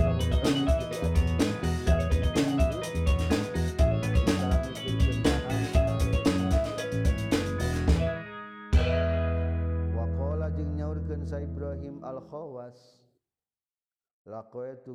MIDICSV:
0, 0, Header, 1, 5, 480
1, 0, Start_track
1, 0, Key_signature, 4, "major"
1, 0, Tempo, 478851
1, 1873, Time_signature, 4, 2, 24, 8
1, 4278, Tempo, 497512
1, 6198, Tempo, 540541
1, 7638, Tempo, 567644
1, 12882, End_track
2, 0, Start_track
2, 0, Title_t, "Clean electric guitar"
2, 0, Program_c, 0, 27
2, 73, Note_on_c, 0, 73, 61
2, 191, Note_off_c, 0, 73, 0
2, 195, Note_on_c, 0, 71, 65
2, 315, Note_off_c, 0, 71, 0
2, 315, Note_on_c, 0, 75, 59
2, 548, Note_off_c, 0, 75, 0
2, 552, Note_on_c, 0, 78, 64
2, 666, Note_off_c, 0, 78, 0
2, 670, Note_on_c, 0, 76, 66
2, 789, Note_off_c, 0, 76, 0
2, 793, Note_on_c, 0, 75, 60
2, 913, Note_off_c, 0, 75, 0
2, 913, Note_on_c, 0, 71, 72
2, 1154, Note_off_c, 0, 71, 0
2, 1154, Note_on_c, 0, 73, 68
2, 1393, Note_off_c, 0, 73, 0
2, 1397, Note_on_c, 0, 71, 67
2, 1633, Note_on_c, 0, 66, 61
2, 1635, Note_off_c, 0, 71, 0
2, 1873, Note_off_c, 0, 66, 0
2, 1880, Note_on_c, 0, 76, 76
2, 1993, Note_on_c, 0, 73, 60
2, 1996, Note_off_c, 0, 76, 0
2, 2101, Note_off_c, 0, 73, 0
2, 2105, Note_on_c, 0, 71, 64
2, 2228, Note_on_c, 0, 75, 63
2, 2229, Note_off_c, 0, 71, 0
2, 2467, Note_off_c, 0, 75, 0
2, 2467, Note_on_c, 0, 78, 62
2, 2585, Note_off_c, 0, 78, 0
2, 2589, Note_on_c, 0, 76, 66
2, 2708, Note_off_c, 0, 76, 0
2, 2712, Note_on_c, 0, 75, 62
2, 2822, Note_on_c, 0, 71, 74
2, 2833, Note_off_c, 0, 75, 0
2, 3068, Note_off_c, 0, 71, 0
2, 3072, Note_on_c, 0, 73, 64
2, 3310, Note_on_c, 0, 71, 74
2, 3313, Note_off_c, 0, 73, 0
2, 3553, Note_off_c, 0, 71, 0
2, 3554, Note_on_c, 0, 66, 64
2, 3795, Note_off_c, 0, 66, 0
2, 3801, Note_on_c, 0, 76, 78
2, 3923, Note_off_c, 0, 76, 0
2, 3923, Note_on_c, 0, 73, 61
2, 4036, Note_on_c, 0, 71, 63
2, 4040, Note_off_c, 0, 73, 0
2, 4157, Note_off_c, 0, 71, 0
2, 4161, Note_on_c, 0, 73, 65
2, 4393, Note_off_c, 0, 73, 0
2, 4397, Note_on_c, 0, 78, 63
2, 4520, Note_off_c, 0, 78, 0
2, 4520, Note_on_c, 0, 76, 62
2, 4632, Note_off_c, 0, 76, 0
2, 4632, Note_on_c, 0, 75, 60
2, 4750, Note_off_c, 0, 75, 0
2, 4750, Note_on_c, 0, 71, 71
2, 4982, Note_off_c, 0, 71, 0
2, 4982, Note_on_c, 0, 73, 69
2, 5218, Note_off_c, 0, 73, 0
2, 5222, Note_on_c, 0, 71, 65
2, 5462, Note_off_c, 0, 71, 0
2, 5464, Note_on_c, 0, 66, 67
2, 5706, Note_off_c, 0, 66, 0
2, 5710, Note_on_c, 0, 76, 84
2, 5829, Note_off_c, 0, 76, 0
2, 5829, Note_on_c, 0, 73, 64
2, 5951, Note_off_c, 0, 73, 0
2, 5957, Note_on_c, 0, 71, 58
2, 6077, Note_off_c, 0, 71, 0
2, 6077, Note_on_c, 0, 73, 61
2, 6314, Note_off_c, 0, 73, 0
2, 6317, Note_on_c, 0, 78, 66
2, 6432, Note_off_c, 0, 78, 0
2, 6432, Note_on_c, 0, 76, 65
2, 6547, Note_off_c, 0, 76, 0
2, 6551, Note_on_c, 0, 75, 57
2, 6666, Note_off_c, 0, 75, 0
2, 6666, Note_on_c, 0, 71, 77
2, 6909, Note_off_c, 0, 71, 0
2, 6909, Note_on_c, 0, 73, 67
2, 7143, Note_off_c, 0, 73, 0
2, 7147, Note_on_c, 0, 71, 68
2, 7391, Note_off_c, 0, 71, 0
2, 7392, Note_on_c, 0, 66, 62
2, 7640, Note_off_c, 0, 66, 0
2, 7670, Note_on_c, 0, 68, 61
2, 7703, Note_on_c, 0, 71, 55
2, 7737, Note_on_c, 0, 76, 57
2, 7798, Note_off_c, 0, 68, 0
2, 7807, Note_off_c, 0, 71, 0
2, 7825, Note_off_c, 0, 76, 0
2, 8387, Note_on_c, 0, 68, 58
2, 8422, Note_on_c, 0, 71, 60
2, 8451, Note_off_c, 0, 68, 0
2, 8455, Note_on_c, 0, 76, 58
2, 11012, Note_off_c, 0, 71, 0
2, 11044, Note_off_c, 0, 76, 0
2, 12882, End_track
3, 0, Start_track
3, 0, Title_t, "Clean electric guitar"
3, 0, Program_c, 1, 27
3, 0, Note_on_c, 1, 40, 65
3, 0, Note_on_c, 1, 68, 53
3, 208, Note_on_c, 1, 63, 52
3, 435, Note_off_c, 1, 68, 0
3, 439, Note_on_c, 1, 68, 51
3, 673, Note_on_c, 1, 52, 57
3, 913, Note_off_c, 1, 63, 0
3, 917, Note_on_c, 1, 63, 54
3, 1143, Note_on_c, 1, 47, 52
3, 1398, Note_on_c, 1, 56, 52
3, 1626, Note_off_c, 1, 63, 0
3, 1638, Note_on_c, 1, 63, 53
3, 1847, Note_off_c, 1, 63, 0
3, 1858, Note_off_c, 1, 40, 0
3, 1868, Note_off_c, 1, 47, 0
3, 1870, Note_on_c, 1, 40, 68
3, 1873, Note_off_c, 1, 68, 0
3, 1877, Note_on_c, 1, 68, 63
3, 2114, Note_on_c, 1, 63, 50
3, 2342, Note_off_c, 1, 68, 0
3, 2346, Note_on_c, 1, 68, 50
3, 2573, Note_off_c, 1, 52, 0
3, 2577, Note_on_c, 1, 52, 53
3, 2813, Note_off_c, 1, 63, 0
3, 2825, Note_on_c, 1, 63, 53
3, 3063, Note_on_c, 1, 47, 51
3, 3303, Note_off_c, 1, 56, 0
3, 3307, Note_on_c, 1, 56, 55
3, 3538, Note_off_c, 1, 63, 0
3, 3550, Note_on_c, 1, 63, 51
3, 3764, Note_off_c, 1, 63, 0
3, 3790, Note_off_c, 1, 40, 0
3, 3790, Note_off_c, 1, 47, 0
3, 3794, Note_on_c, 1, 45, 64
3, 3798, Note_off_c, 1, 68, 0
3, 3802, Note_on_c, 1, 68, 53
3, 4035, Note_on_c, 1, 59, 52
3, 4149, Note_off_c, 1, 59, 0
3, 4149, Note_on_c, 1, 61, 39
3, 4280, Note_off_c, 1, 68, 0
3, 4284, Note_on_c, 1, 68, 53
3, 4509, Note_off_c, 1, 52, 0
3, 4513, Note_on_c, 1, 52, 56
3, 4743, Note_off_c, 1, 61, 0
3, 4759, Note_on_c, 1, 61, 54
3, 4963, Note_off_c, 1, 52, 0
3, 4975, Note_on_c, 1, 52, 52
3, 5218, Note_off_c, 1, 56, 0
3, 5222, Note_on_c, 1, 56, 54
3, 5462, Note_off_c, 1, 61, 0
3, 5466, Note_on_c, 1, 59, 53
3, 5576, Note_off_c, 1, 59, 0
3, 5576, Note_on_c, 1, 61, 38
3, 5675, Note_off_c, 1, 45, 0
3, 5699, Note_on_c, 1, 45, 66
3, 5701, Note_off_c, 1, 61, 0
3, 5703, Note_off_c, 1, 68, 0
3, 5707, Note_on_c, 1, 68, 65
3, 5949, Note_on_c, 1, 61, 44
3, 6190, Note_off_c, 1, 68, 0
3, 6202, Note_on_c, 1, 68, 55
3, 6417, Note_off_c, 1, 52, 0
3, 6417, Note_on_c, 1, 52, 55
3, 6652, Note_off_c, 1, 61, 0
3, 6663, Note_on_c, 1, 61, 53
3, 6885, Note_off_c, 1, 52, 0
3, 6896, Note_on_c, 1, 52, 51
3, 7129, Note_off_c, 1, 56, 0
3, 7140, Note_on_c, 1, 56, 54
3, 7370, Note_off_c, 1, 61, 0
3, 7373, Note_on_c, 1, 59, 48
3, 7503, Note_off_c, 1, 59, 0
3, 7503, Note_on_c, 1, 61, 40
3, 7605, Note_off_c, 1, 52, 0
3, 7606, Note_off_c, 1, 45, 0
3, 7610, Note_off_c, 1, 68, 0
3, 7625, Note_on_c, 1, 40, 56
3, 7634, Note_off_c, 1, 61, 0
3, 7707, Note_on_c, 1, 52, 59
3, 7786, Note_off_c, 1, 56, 0
3, 7796, Note_on_c, 1, 56, 58
3, 7881, Note_on_c, 1, 63, 53
3, 7906, Note_off_c, 1, 40, 0
3, 7906, Note_off_c, 1, 52, 0
3, 7961, Note_on_c, 1, 68, 50
3, 8356, Note_on_c, 1, 40, 60
3, 8382, Note_off_c, 1, 63, 0
3, 8439, Note_on_c, 1, 52, 57
3, 8521, Note_off_c, 1, 56, 0
3, 8525, Note_on_c, 1, 56, 55
3, 8690, Note_off_c, 1, 68, 0
3, 8694, Note_on_c, 1, 68, 49
3, 11316, Note_off_c, 1, 40, 0
3, 11399, Note_off_c, 1, 52, 0
3, 11484, Note_off_c, 1, 56, 0
3, 11653, Note_off_c, 1, 68, 0
3, 12882, End_track
4, 0, Start_track
4, 0, Title_t, "Fingered electric bass"
4, 0, Program_c, 2, 33
4, 0, Note_on_c, 2, 40, 80
4, 182, Note_off_c, 2, 40, 0
4, 199, Note_on_c, 2, 40, 70
4, 309, Note_off_c, 2, 40, 0
4, 433, Note_on_c, 2, 49, 72
4, 655, Note_off_c, 2, 49, 0
4, 1024, Note_on_c, 2, 40, 74
4, 1361, Note_off_c, 2, 40, 0
4, 1389, Note_on_c, 2, 44, 76
4, 1502, Note_off_c, 2, 44, 0
4, 1631, Note_on_c, 2, 40, 73
4, 1743, Note_off_c, 2, 40, 0
4, 1880, Note_on_c, 2, 40, 77
4, 2099, Note_off_c, 2, 40, 0
4, 2119, Note_on_c, 2, 40, 69
4, 2227, Note_off_c, 2, 40, 0
4, 2356, Note_on_c, 2, 49, 76
4, 2577, Note_off_c, 2, 49, 0
4, 2951, Note_on_c, 2, 40, 71
4, 3285, Note_off_c, 2, 40, 0
4, 3309, Note_on_c, 2, 44, 73
4, 3423, Note_off_c, 2, 44, 0
4, 3560, Note_on_c, 2, 40, 74
4, 3669, Note_off_c, 2, 40, 0
4, 3800, Note_on_c, 2, 33, 81
4, 4021, Note_off_c, 2, 33, 0
4, 4035, Note_on_c, 2, 33, 75
4, 4147, Note_off_c, 2, 33, 0
4, 4270, Note_on_c, 2, 42, 81
4, 4490, Note_off_c, 2, 42, 0
4, 4863, Note_on_c, 2, 33, 68
4, 5193, Note_off_c, 2, 33, 0
4, 5222, Note_on_c, 2, 37, 71
4, 5332, Note_off_c, 2, 37, 0
4, 5459, Note_on_c, 2, 33, 72
4, 5573, Note_off_c, 2, 33, 0
4, 5704, Note_on_c, 2, 33, 73
4, 5931, Note_off_c, 2, 33, 0
4, 5952, Note_on_c, 2, 33, 70
4, 6066, Note_off_c, 2, 33, 0
4, 6203, Note_on_c, 2, 42, 79
4, 6415, Note_off_c, 2, 42, 0
4, 6788, Note_on_c, 2, 33, 66
4, 6896, Note_off_c, 2, 33, 0
4, 6904, Note_on_c, 2, 32, 71
4, 7121, Note_off_c, 2, 32, 0
4, 7143, Note_on_c, 2, 30, 61
4, 7364, Note_off_c, 2, 30, 0
4, 7386, Note_on_c, 2, 28, 69
4, 7612, Note_off_c, 2, 28, 0
4, 7638, Note_on_c, 2, 40, 73
4, 7772, Note_off_c, 2, 40, 0
4, 8355, Note_on_c, 2, 40, 78
4, 10945, Note_off_c, 2, 40, 0
4, 12882, End_track
5, 0, Start_track
5, 0, Title_t, "Drums"
5, 206, Note_on_c, 9, 42, 58
5, 306, Note_off_c, 9, 42, 0
5, 318, Note_on_c, 9, 36, 65
5, 324, Note_on_c, 9, 42, 32
5, 419, Note_off_c, 9, 36, 0
5, 424, Note_off_c, 9, 42, 0
5, 446, Note_on_c, 9, 42, 66
5, 454, Note_on_c, 9, 38, 90
5, 546, Note_off_c, 9, 42, 0
5, 554, Note_off_c, 9, 38, 0
5, 568, Note_on_c, 9, 42, 31
5, 668, Note_off_c, 9, 42, 0
5, 681, Note_on_c, 9, 36, 67
5, 687, Note_on_c, 9, 42, 45
5, 781, Note_off_c, 9, 36, 0
5, 787, Note_off_c, 9, 42, 0
5, 805, Note_on_c, 9, 42, 31
5, 906, Note_off_c, 9, 42, 0
5, 929, Note_on_c, 9, 42, 77
5, 1029, Note_off_c, 9, 42, 0
5, 1040, Note_on_c, 9, 42, 35
5, 1140, Note_off_c, 9, 42, 0
5, 1157, Note_on_c, 9, 36, 65
5, 1159, Note_on_c, 9, 42, 47
5, 1258, Note_off_c, 9, 36, 0
5, 1259, Note_off_c, 9, 42, 0
5, 1275, Note_on_c, 9, 42, 30
5, 1376, Note_off_c, 9, 42, 0
5, 1399, Note_on_c, 9, 42, 64
5, 1407, Note_on_c, 9, 38, 90
5, 1499, Note_off_c, 9, 42, 0
5, 1507, Note_off_c, 9, 38, 0
5, 1639, Note_on_c, 9, 46, 64
5, 1739, Note_off_c, 9, 46, 0
5, 1874, Note_on_c, 9, 42, 64
5, 1877, Note_on_c, 9, 36, 84
5, 1974, Note_off_c, 9, 42, 0
5, 1977, Note_off_c, 9, 36, 0
5, 2006, Note_on_c, 9, 42, 33
5, 2106, Note_off_c, 9, 42, 0
5, 2119, Note_on_c, 9, 36, 67
5, 2123, Note_on_c, 9, 42, 48
5, 2219, Note_off_c, 9, 36, 0
5, 2223, Note_off_c, 9, 42, 0
5, 2239, Note_on_c, 9, 36, 68
5, 2242, Note_on_c, 9, 42, 33
5, 2339, Note_off_c, 9, 36, 0
5, 2343, Note_off_c, 9, 42, 0
5, 2361, Note_on_c, 9, 42, 68
5, 2369, Note_on_c, 9, 38, 91
5, 2461, Note_off_c, 9, 42, 0
5, 2469, Note_off_c, 9, 38, 0
5, 2485, Note_on_c, 9, 42, 35
5, 2585, Note_off_c, 9, 42, 0
5, 2600, Note_on_c, 9, 36, 69
5, 2606, Note_on_c, 9, 42, 48
5, 2700, Note_off_c, 9, 36, 0
5, 2706, Note_off_c, 9, 42, 0
5, 2723, Note_on_c, 9, 42, 34
5, 2824, Note_off_c, 9, 42, 0
5, 2841, Note_on_c, 9, 42, 77
5, 2941, Note_off_c, 9, 42, 0
5, 2958, Note_on_c, 9, 42, 35
5, 3058, Note_off_c, 9, 42, 0
5, 3076, Note_on_c, 9, 42, 52
5, 3079, Note_on_c, 9, 36, 69
5, 3177, Note_off_c, 9, 42, 0
5, 3179, Note_off_c, 9, 36, 0
5, 3195, Note_on_c, 9, 42, 36
5, 3203, Note_on_c, 9, 38, 32
5, 3295, Note_off_c, 9, 42, 0
5, 3303, Note_off_c, 9, 38, 0
5, 3315, Note_on_c, 9, 42, 71
5, 3323, Note_on_c, 9, 38, 89
5, 3416, Note_off_c, 9, 42, 0
5, 3424, Note_off_c, 9, 38, 0
5, 3441, Note_on_c, 9, 42, 40
5, 3541, Note_off_c, 9, 42, 0
5, 3562, Note_on_c, 9, 46, 58
5, 3663, Note_off_c, 9, 46, 0
5, 3685, Note_on_c, 9, 42, 39
5, 3785, Note_off_c, 9, 42, 0
5, 3795, Note_on_c, 9, 42, 68
5, 3800, Note_on_c, 9, 36, 89
5, 3896, Note_off_c, 9, 42, 0
5, 3900, Note_off_c, 9, 36, 0
5, 4040, Note_on_c, 9, 42, 53
5, 4140, Note_off_c, 9, 42, 0
5, 4162, Note_on_c, 9, 36, 68
5, 4162, Note_on_c, 9, 42, 34
5, 4262, Note_off_c, 9, 36, 0
5, 4262, Note_off_c, 9, 42, 0
5, 4279, Note_on_c, 9, 42, 72
5, 4287, Note_on_c, 9, 38, 92
5, 4375, Note_off_c, 9, 42, 0
5, 4383, Note_off_c, 9, 38, 0
5, 4397, Note_on_c, 9, 42, 36
5, 4494, Note_off_c, 9, 42, 0
5, 4515, Note_on_c, 9, 42, 51
5, 4517, Note_on_c, 9, 36, 68
5, 4611, Note_off_c, 9, 42, 0
5, 4613, Note_off_c, 9, 36, 0
5, 4631, Note_on_c, 9, 42, 32
5, 4728, Note_off_c, 9, 42, 0
5, 4746, Note_on_c, 9, 42, 73
5, 4842, Note_off_c, 9, 42, 0
5, 4867, Note_on_c, 9, 42, 35
5, 4964, Note_off_c, 9, 42, 0
5, 4982, Note_on_c, 9, 42, 45
5, 4987, Note_on_c, 9, 36, 69
5, 5079, Note_off_c, 9, 42, 0
5, 5083, Note_off_c, 9, 36, 0
5, 5102, Note_on_c, 9, 42, 34
5, 5198, Note_off_c, 9, 42, 0
5, 5221, Note_on_c, 9, 42, 66
5, 5229, Note_on_c, 9, 38, 87
5, 5317, Note_off_c, 9, 42, 0
5, 5325, Note_off_c, 9, 38, 0
5, 5463, Note_on_c, 9, 46, 62
5, 5560, Note_off_c, 9, 46, 0
5, 5591, Note_on_c, 9, 38, 30
5, 5687, Note_off_c, 9, 38, 0
5, 5693, Note_on_c, 9, 42, 66
5, 5705, Note_on_c, 9, 36, 90
5, 5789, Note_off_c, 9, 42, 0
5, 5802, Note_off_c, 9, 36, 0
5, 5827, Note_on_c, 9, 42, 32
5, 5924, Note_off_c, 9, 42, 0
5, 5945, Note_on_c, 9, 42, 56
5, 5951, Note_on_c, 9, 36, 69
5, 6042, Note_off_c, 9, 42, 0
5, 6048, Note_off_c, 9, 36, 0
5, 6072, Note_on_c, 9, 42, 30
5, 6075, Note_on_c, 9, 36, 65
5, 6168, Note_off_c, 9, 42, 0
5, 6172, Note_off_c, 9, 36, 0
5, 6190, Note_on_c, 9, 42, 68
5, 6198, Note_on_c, 9, 38, 89
5, 6280, Note_off_c, 9, 42, 0
5, 6287, Note_off_c, 9, 38, 0
5, 6307, Note_on_c, 9, 42, 31
5, 6396, Note_off_c, 9, 42, 0
5, 6419, Note_on_c, 9, 42, 47
5, 6426, Note_on_c, 9, 38, 29
5, 6428, Note_on_c, 9, 36, 65
5, 6508, Note_off_c, 9, 42, 0
5, 6515, Note_off_c, 9, 38, 0
5, 6517, Note_off_c, 9, 36, 0
5, 6537, Note_on_c, 9, 42, 31
5, 6544, Note_on_c, 9, 38, 27
5, 6626, Note_off_c, 9, 42, 0
5, 6633, Note_off_c, 9, 38, 0
5, 6662, Note_on_c, 9, 42, 70
5, 6751, Note_off_c, 9, 42, 0
5, 6783, Note_on_c, 9, 42, 36
5, 6872, Note_off_c, 9, 42, 0
5, 6900, Note_on_c, 9, 42, 51
5, 6903, Note_on_c, 9, 36, 63
5, 6989, Note_off_c, 9, 42, 0
5, 6992, Note_off_c, 9, 36, 0
5, 7017, Note_on_c, 9, 42, 34
5, 7106, Note_off_c, 9, 42, 0
5, 7136, Note_on_c, 9, 42, 65
5, 7143, Note_on_c, 9, 38, 83
5, 7225, Note_off_c, 9, 42, 0
5, 7232, Note_off_c, 9, 38, 0
5, 7265, Note_on_c, 9, 42, 39
5, 7353, Note_off_c, 9, 42, 0
5, 7387, Note_on_c, 9, 46, 61
5, 7476, Note_off_c, 9, 46, 0
5, 7513, Note_on_c, 9, 42, 35
5, 7520, Note_on_c, 9, 38, 29
5, 7602, Note_off_c, 9, 42, 0
5, 7609, Note_off_c, 9, 38, 0
5, 7635, Note_on_c, 9, 36, 89
5, 7638, Note_on_c, 9, 38, 76
5, 7720, Note_off_c, 9, 36, 0
5, 7722, Note_off_c, 9, 38, 0
5, 8355, Note_on_c, 9, 36, 83
5, 8358, Note_on_c, 9, 49, 68
5, 8440, Note_off_c, 9, 36, 0
5, 8442, Note_off_c, 9, 49, 0
5, 12882, End_track
0, 0, End_of_file